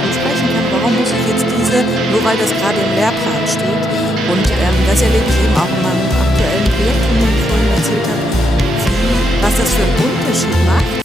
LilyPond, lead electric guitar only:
\new Staff \with { instrumentName = "Lead electric guitar" } { \time 4/4 \key f \lydian \tempo 4 = 109 c''8 c''4 b'8 a'4 c''4 | b'8 e''2. r8 | c''8 b'4 c''8 e''4 e''4 | c''4 bes'4. r4. |
c''8 c''4 b'8 a'4 a'4 | }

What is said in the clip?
gut sprechen kann, warum muss ich jetzt diese, nur weil das gerade im Lehrplan steht? Und ja. ähm, das erlebe ich eben auch in meinem aktuellen Projekt, von dem ich vorhin erzählt habe, wie, was das für einen Unterschied macht,